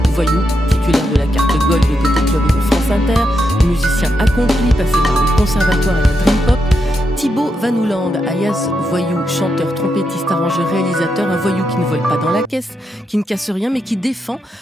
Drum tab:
HH |x-x-x-x-x---x-xx|x-x-x-x-x---x-xx|x-x-x-x-x---x-xx|x-x-x-o-x---x-x-|
SD |--------o----r--|---r----o-------|--------o----r--|---r----o-------|
BD |o-----o---o-----|o-----o-----o---|o-----o---o-----|o-----o---o-o---|

HH |----------------|----------------|----------------|
SD |----------------|----------------|----------------|
BD |----------------|----------------|----------------|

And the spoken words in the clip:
Voyou, titulaire de la carte Gold de Côté Club et de France Inter, musicien accompli, passé par le conservatoire et la Dream Pop. Thibaut Vanouland, alias Voyou, chanteur, trompettiste, arrangeur, réalisateur, un voyou qui ne vole pas dans la caisse, qui ne casse rien, mais qui défend,